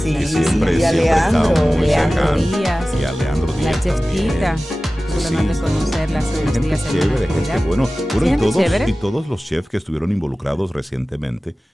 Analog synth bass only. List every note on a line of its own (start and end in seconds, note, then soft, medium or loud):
0.75 0.87 G#1 medium
1.30 1.42 G#2 medium
1.44 1.55 G#1 loud
1.84 2.49 G#1 medium
2.93 3.05 G#1 medium
3.35 3.45 D#2 medium
3.48 4.13 G#1 medium
4.17 4.27 D#1 loud
4.30 4.42 G#1 loud
5.11 5.23 G#1 medium
5.66 5.78 G#2 medium
5.80 5.91 G#1 medium
6.20 6.85 G#1 medium
7.30 7.42 G#1 medium
8.26 8.36 F#1 loud
8.66 8.91 G#1 loud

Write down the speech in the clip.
Sí, que siempre, sí. siempre está muy Leandro Díaz. Y a Leandro Díaz también que tuve el honor de conocerla hace unos días en chévere, una actividad. Gente bueno, bueno y, todos, y todos los chefs que estuvieron involucrados recientemente